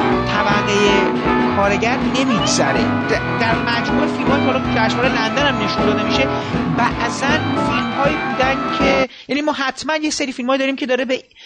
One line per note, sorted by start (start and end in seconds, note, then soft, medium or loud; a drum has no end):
0.00 0.10 A2 medium
0.00 0.11 F#3 medium
0.00 0.10 F#4 medium
0.00 0.11 G#4 medium
0.00 0.14 G5 medium
0.00 snare soft
0.00 ride medium
0.12 0.29 B1 medium
0.12 0.35 B2 medium
0.12 0.35 F#3 loud
0.12 0.36 D5 medium
0.12 kick medium
0.12 snare soft
0.12 ride medium
0.36 0.46 D#2 medium
0.36 0.48 B2 medium
0.36 0.49 F#3 medium
0.36 0.79 A3 medium
0.36 0.79 B3 medium
0.36 0.79 D#4 medium
0.36 0.79 A4 medium
0.36 0.50 D5 loud
0.36 snare soft
0.36 ride medium
0.49 0.75 B1 medium
0.49 0.72 B2 medium
0.49 0.72 G#3 medium
0.49 0.74 B4 medium
0.49 kick medium
0.49 snare loud
0.49 ride medium
0.75 0.86 B2 medium
0.75 0.86 G#3 medium
0.75 1.12 B4 loud
0.75 snare soft
0.75 ride medium
0.86 1.13 E2 loud
0.86 1.10 B2 medium
0.86 1.09 A3 medium
0.86 1.10 A3 medium
0.86 1.10 B3 medium
0.86 1.10 D#4 medium
0.86 1.10 F#4 medium
0.86 1.10 A4 medium
0.86 kick loud
0.86 snare medium
1.13 1.24 B2 medium
1.13 1.25 A3 medium
1.13 snare medium
1.25 1.42 D#2 medium
1.25 1.48 B2 medium
1.25 1.48 G#3 medium
1.25 1.47 A3 medium
1.25 1.62 A3 loud
1.25 1.62 B3 loud
1.25 1.48 B3 medium
1.25 1.62 D#4 medium
1.25 1.48 D#4 medium
1.25 1.48 F#4 medium
1.25 1.62 A4 loud
1.25 1.48 A4 medium
1.25 kick medium
1.25 snare medium
1.39 snare medium
1.49 1.58 F#2 loud
1.49 1.62 B2 medium
1.49 1.62 G#3 medium
1.63 1.89 E1 medium
1.63 1.85 E2 medium
1.63 1.86 B2 medium
1.63 kick medium
1.63 snare soft
1.63 ride medium
1.88 1.99 E2 medium
1.88 1.99 B2 medium
1.88 snare soft
1.88 ride medium
2.00 2.26 A1 medium
2.00 2.23 E2 medium
2.00 2.23 C#3 medium
2.00 kick medium
2.00 snare medium
2.00 ride medium
2.26 2.37 E2 medium
2.26 2.37 C#3 medium
2.26 2.39 D5 medium
2.26 snare soft
2.26 ride medium
2.36 2.64 B1 medium
2.36 2.61 E2 medium
2.36 2.61 D3 medium
2.36 2.60 G#3 medium
2.36 2.60 B3 soft
2.36 2.60 D4 soft
2.36 2.60 E4 soft
2.36 2.61 G#4 medium
2.36 kick medium
2.36 snare soft
2.36 ride medium
2.41 2.64 E5 loud
2.63 2.74 E2 medium
2.63 2.74 D3 medium
2.63 2.72 F#4 medium
2.63 2.74 G#4 medium
2.63 3.01 B4 medium
2.63 snare soft
2.63 ride medium
2.73 2.93 G#1 medium
2.73 2.98 E2 medium
2.73 2.97 G#3 medium
2.73 2.98 B3 medium
2.73 2.98 D4 medium
2.73 2.97 E4 medium
2.73 2.98 G#4 medium
2.73 kick medium
2.73 ride medium
2.77 2.99 C#3 medium
2.77 snare loud
3.01 3.10 E1 medium
3.01 3.12 E2 medium
3.01 3.13 C#3 medium
3.01 4.12 B4 loud
3.01 snare soft
3.01 ride medium
3.13 3.31 E1 medium
3.13 3.36 E2 medium
3.13 3.36 B2 medium
3.13 kick medium
3.13 snare soft
3.13 ride medium
3.37 3.48 G#1 medium
3.37 3.48 E2 medium
3.37 3.49 B2 medium
3.37 snare soft
3.37 ride medium
3.50 3.77 E1 medium
3.50 3.73 E2 medium
3.50 3.74 C#3 medium
3.50 kick medium
3.50 snare medium
3.50 ride medium
3.75 3.87 E2 medium
3.75 3.87 C#3 medium
3.75 snare soft
3.75 ride medium
3.87 4.15 A1 medium
3.87 4.12 E2 medium
3.87 4.12 D3 medium
3.87 4.11 G#3 medium
3.87 4.11 B3 soft
3.87 4.11 D4 soft
3.87 4.11 E4 soft
3.87 4.11 G#4 medium
3.87 kick medium
3.87 snare soft
3.87 ride medium
4.13 4.25 E2 medium
4.13 4.25 D3 medium
4.13 snare soft
4.13 ride medium
4.24 4.44 G#1 medium
4.24 4.49 E2 medium
4.24 4.49 C#3 medium
4.24 4.48 G#3 medium
4.24 4.49 B3 medium
4.24 4.49 D4 medium
4.24 4.49 E4 medium
4.24 4.49 B4 medium
4.24 kick medium
4.24 snare loud
4.24 ride medium
4.28 4.53 G5 medium
4.50 4.61 E1 medium
4.50 4.62 E2 medium
4.50 4.63 C#3 medium
4.50 4.64 E5 medium
4.50 snare soft
4.50 ride medium
4.63 4.91 E1 medium
4.63 4.87 E2 medium
4.63 4.87 B2 medium
4.63 4.92 G5 medium
4.63 kick medium
4.63 snare soft
4.63 ride medium
4.89 5.01 E2 medium
4.89 5.01 B2 medium
4.89 5.02 E5 medium
4.89 snare soft
4.89 ride medium
5.02 5.28 A1 medium
5.02 5.25 E2 medium
5.02 5.25 C#3 medium
5.02 5.27 G5 medium
5.02 kick medium
5.02 snare loud
5.02 ride medium
5.28 5.38 E2 medium
5.28 5.39 C#3 medium
5.28 5.41 E5 medium
5.28 snare soft
5.28 ride medium
5.39 5.66 B1 medium
5.39 5.62 E2 medium
5.39 5.63 D3 medium
5.39 6.51 E5 medium
5.39 kick medium
5.39 snare soft
5.39 ride medium
5.65 5.76 E2 medium
5.65 5.77 D3 medium
5.65 snare soft
5.65 ride medium
5.76 5.95 G#1 medium
5.76 6.01 E2 medium
5.76 6.01 C#3 medium
5.76 6.12 G#3 medium
5.76 6.12 B3 medium
5.76 6.12 D4 medium
5.76 6.12 E4 medium
5.76 6.12 G#4 medium
5.76 kick medium
5.76 snare loud
5.76 ride medium
6.02 6.11 E1 medium
6.02 6.14 E2 medium
6.02 6.15 C#3 medium
6.02 snare soft
6.02 ride medium
6.13 6.33 E1 medium
6.13 6.39 E2 medium
6.13 6.39 B2 loud
6.13 6.37 G#3 medium
6.13 6.37 B3 medium
6.13 6.38 D4 medium
6.13 6.38 E4 medium
6.13 6.38 G#4 medium
6.13 kick medium
6.13 snare soft
6.13 ride medium
6.41 6.49 G#1 medium
6.41 6.53 E2 medium
6.41 6.53 B2 medium
6.41 snare soft
6.41 ride medium
6.53 6.79 E1 medium
6.53 6.77 E2 medium
6.53 6.77 C#3 medium
6.53 kick medium
6.53 snare loud
6.53 ride medium
6.78 6.90 E2 medium
6.78 6.91 C#3 medium
6.78 snare soft
6.78 ride medium
6.91 7.17 A1 medium
6.91 7.14 E2 medium
6.91 7.14 D3 medium
6.91 kick medium
6.91 snare soft
6.91 ride medium
7.16 7.28 E2 medium
7.16 7.28 D3 medium
7.16 snare soft
7.16 ride medium
7.27 7.46 G#1 medium
7.27 7.52 E2 medium
7.27 7.53 C#3 medium
7.27 7.54 G5 loud
7.27 kick medium
7.27 snare loud
7.27 ride medium
7.53 7.63 E1 medium
7.53 7.66 E2 medium
7.53 7.67 C#3 medium
7.53 7.66 G3 medium
7.53 7.66 A3 medium
7.53 7.67 C#4 medium
7.53 7.66 E4 medium
7.53 7.67 A4 medium
7.53 7.67 E5 medium
7.53 snare soft
7.53 ride medium
7.66 7.92 A1 medium
7.66 7.90 A2 medium
7.66 7.91 E3 medium
7.66 kick medium
7.66 snare soft
7.66 ride medium
7.72 7.98 G5 medium
7.92 8.04 A2 medium
7.92 8.04 E3 medium
7.92 snare soft
7.92 ride medium
7.96 8.06 E5 medium
8.04 8.31 D2 medium
8.04 8.28 A2 medium
8.04 8.28 F#3 medium
8.04 8.35 G5 medium
8.04 kick medium
8.04 snare loud
8.04 ride medium
8.30 8.42 A2 medium
8.30 8.43 F#3 medium
8.30 8.44 E5 medium
8.30 snare soft
8.30 ride medium
8.42 8.69 E2 medium
8.42 8.66 A2 medium
8.42 8.66 G3 medium
8.42 kick medium
8.42 snare soft
8.42 ride medium
8.47 9.04 E5 medium
8.68 8.80 A2 medium
8.68 8.80 G3 medium
8.68 snare soft
8.68 ride medium
8.79 8.98 C#2 medium
8.79 9.04 A2 medium
8.79 9.04 F#3 medium
8.79 9.04 G3 medium
8.79 9.04 A3 medium
8.79 9.04 C#4 medium
8.79 9.04 E4 medium
8.79 9.04 G4 medium
8.79 kick medium
8.79 snare loud
8.79 ride medium